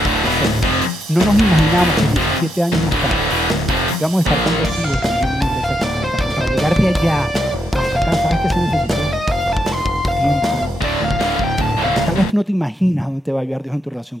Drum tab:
CC |----------------|----------------|----------------|x---------------|
HH |o-o-o-o-o-o-o-o-|o-o-o-o-o-o-o-o-|o-o-o-o-o-o-----|----o---o---o---|
SD |----o-------o---|----o-------o---|----o---------o-|----o-------o---|
BD |o-----o-------o-|o-----o-------o-|o-----o-----o---|o--o--o-o-------|

CC |----------------|----------------|----------------|----------------|
HH |o---o---o---o---|o---o---o---o---|o---o---o---o---|o---o---o---o---|
SD |-o--o-------o---|-o--o-------o---|----o-------o---|----o-------o---|
BD |o--o--o-o-------|o--o--o-o-------|o--o--o-o-------|o--o--o-o-------|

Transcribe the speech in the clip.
te acepto, no nos imaginamos que 17 años más tarde íbamos a estar con dos hijos dirigiendo una iglesia como esta. Pero para llegar de allá hasta acá, ¿sabes qué se necesitó? Tiempo y esfuerzo. Tal vez tú no te imaginas dónde te va a llevar Dios en tu relación